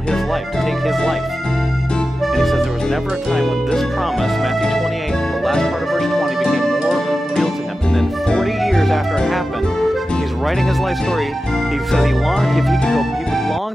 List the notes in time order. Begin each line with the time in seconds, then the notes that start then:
Already playing: E1
0.07 E3 G3 C#4 E4 A4
0.12 C#5
0.27 D5
0.42 F5
0.52 F1 F3 C4 E4 A4 E5
0.70 D5
0.86 E5
0.98 F3 C4 E4 A4
1.29 F5
1.43 C2 F3 C4 E4 A4
1.89 F3 C4 E4 A4
2.21 D5
2.34 E1 E3 B3 D4 G#4
2.64 G#4
2.80 E3 B3 D4 G#4
3.10 C#5
3.25 B1 E3 B3 D4 G#4 B4
3.71 E3 B3 D4 G#4
3.75 C#5
3.89 D5
4.05 F#5
4.17 A1 C#3 E3 A3 C#4 A4 E5
4.62 C#3 E3 A3 C#4 A4
5.07 E2 C#3 E3 A3 C#4 A4
5.12 C#5
5.42 D5
5.53 C#3 E3 A3 C#4 A4 E5
5.75 C#5
5.85 D5
5.99 D3 F3 C4 D4 A4
6.28 A4
6.44 D3 F3 C4 D4 A4 C5
6.82 A#4
6.91 D3 F3 C4 D4 A4
7.29 C5
7.35 D3 F3 C4 D4 A4 D5
7.81 E2 E3 A#3 D4 G4
8.10 D5, muted upright bass stroke
8.26 A2 E3 A#3 D4 G4 E5
8.58 F#5
8.71 G2 E3 A#3 D4 G4 G5
9.03 E5
9.17 D2 E3 A#3 D4 G4 C5
9.49 G4
9.62 F2 F3 C4 D#4 A4
9.94 C5
10.08 D#2 F3 C4 D#4 A4
10.53 C2 F3 C4 D#4 A4 A5
10.83 G5, muted upright bass stroke
10.99 A1 F3 C4 D#4 A4 A5
11.16 A#5
11.28 G5, muted upright bass stroke
11.43 A#1 D3 F3 A#3 D4 A#4 F5
11.76 A#4
11.89 B1 D3 F3 A#3 D4 A#4 D5
12.21 F5
12.35 C2 D3 F3 A#3 D4 A#4 E5
12.67 G5
12.80 D2 D3 F3 A#3 D4 A#4 A5
13.12 F#5
13.26 A2 E3 G3 C#4 E4 A4 G5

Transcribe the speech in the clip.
his life, to take his life. And he says there was never a time when this promise, Matthew 28, the last part of verse 20, became more real to him. And then 40 years after it happened, He's writing his life story. He says he long, if he could go, he would long